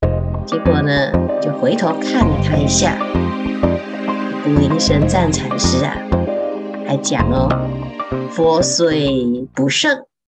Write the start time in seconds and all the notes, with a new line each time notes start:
0.02 F1 G#3 C4 D#4 F4 G4 C5
0.21 muted clean electric guitar stroke
0.34 muted clean electric guitar stroke
0.52 G#3 D#4 F4 D5
0.65 F2 G#3 D#4 F4 D5
0.97 muted clean electric guitar stroke, muted picked electric bass stroke
1.14 F2 G#3 D#4 F4 C5
1.28 G#3 D#4 F4 D5
1.58 muted clean electric guitar stroke
1.76 muted clean electric guitar stroke
1.90 muted clean electric guitar stroke
2.07 muted clean electric guitar stroke
2.21 F1 G#3 D#4 F4 C5
2.38 G1, muted clean electric guitar stroke
2.52 F1 G#3 D#4 F4 C5
2.70 muted clean electric guitar stroke
2.83 muted clean electric guitar stroke
3.01 G#3 D#4 F4 D5
3.15 F2 G#3 D#4 F4 C5
3.46 muted clean electric guitar stroke, muted picked electric bass stroke
3.63 F2 G#3 D#4 F4 D5
3.93 muted clean electric guitar stroke
4.08 G#3 D#4 F4 C5
4.25 muted clean electric guitar stroke
4.39 muted clean electric guitar stroke
4.56 F2, muted clean electric guitar stroke
4.70 G#3 D#4 F4 C5
4.88 G1, muted clean electric guitar stroke
5.02 F1 G#3 D#4 F4 C5
5.20 muted clean electric guitar stroke
5.33 muted clean electric guitar stroke
5.51 G#3 D#4 F4 D5
5.64 F2 G#3 D#4 F4 D5
5.95 muted picked electric bass stroke, muted clean electric guitar stroke
6.12 F2 G#3 D#4 F4 C5
6.27 G#3 D#4 F4 D5
6.57 muted clean electric guitar stroke
6.74 muted clean electric guitar stroke
6.88 muted clean electric guitar stroke
7.06 muted clean electric guitar stroke
7.19 F1 G#3 D#4 F4 C5
7.36 A#1, muted clean electric guitar stroke
7.48 C2 A#3 D4 D#4 G4 C5
7.68 muted clean electric guitar stroke
7.82 muted clean electric guitar stroke
8.00 A#3 D#4 G4 D5
8.12 C3 A#3 D#4 G4 C5
8.44 muted picked electric bass stroke, muted clean electric guitar stroke
8.61 C3 A#3 D#4 G4 D5
8.91 C3, muted clean electric guitar stroke
9.05 C2 A#3 D#4 G4 C5
9.23 D#2, muted clean electric guitar stroke
9.37 A#1, muted clean electric guitar stroke
9.53 C2, muted clean electric guitar stroke
9.66 A#3 D#4 G4 C5
9.85 C2